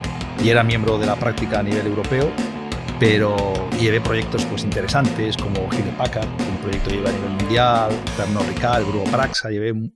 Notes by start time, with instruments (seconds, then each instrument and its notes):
0.04 picked electric bass E1, kick, crash
0.21 picked electric bass E1, kick
0.38 picked electric bass B1, snare, crash
0.54 picked electric bass D2
0.71 picked electric bass E1, kick, crash
0.88 picked electric bass E1, kick
1.03 picked electric bass E1, snare, crash
1.21 picked electric bass D2
1.37 picked electric bass D2, kick, crash
1.54 picked electric bass D2, kick
1.70 picked electric bass D2, snare, crash
1.87 picked electric bass D2
2.04 picked electric bass D3, kick, crash
2.21 picked electric bass D2, kick
2.38 picked electric bass D2, snare, crash
2.55 picked electric bass D2
2.72 picked electric bass E1, kick, crash
2.88 picked electric bass E1, kick
3.05 picked electric bass B1, snare, crash
3.22 picked electric bass D2
3.38 picked electric bass E1, kick, crash
3.55 picked electric bass E1, kick
3.71 picked electric bass E1, snare, crash
3.88 picked electric bass A1
4.05 picked electric bass A1, kick, crash
4.22 picked electric bass A1, kick
4.37 picked electric bass A1, snare, crash
4.54 picked electric bass A1
4.72 picked electric bass A2, kick, crash
4.89 picked electric bass A1, kick
5.04 picked electric bass A1, snare, crash
5.21 picked electric bass E1
5.39 picked electric bass E1, kick, crash
5.55 picked electric bass E1, kick
5.72 picked electric bass B1, snare, crash
5.90 picked electric bass D2
6.05 picked electric bass E1, kick, crash
6.22 picked electric bass E1, kick
6.39 picked electric bass E1, snare, crash
6.56 picked electric bass D2
6.72 picked electric bass D2, kick, crash
6.90 picked electric bass D2, kick
7.06 picked electric bass D2, snare, crash
7.23 picked electric bass D2
7.39 picked electric bass D3, kick, crash
7.57 picked electric bass D2, kick
7.73 picked electric bass D2, snare
7.88 picked electric bass G#1, snare
8.07 picked electric bass A1, kick, crash
8.40 picked electric bass A1, snare, crash
8.57 picked electric bass A1, kick
8.73 picked electric bass A1, kick, crash
9.06 picked electric bass A2, snare, crash
9.23 picked electric bass A1, kick